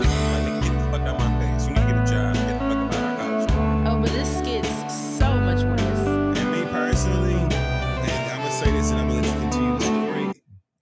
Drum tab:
HH |x-x-x-|x-x-x-|x-x-x-|x-x-x-|
SD |--r-r-|--o-o-|--o-o-|--o-o-|
BD |o-----|o-----|o-----|o-----|

HH |x-x-x-|x-x-x-|
SD |--o-o-|--o-o-|
BD |o-----|o-----|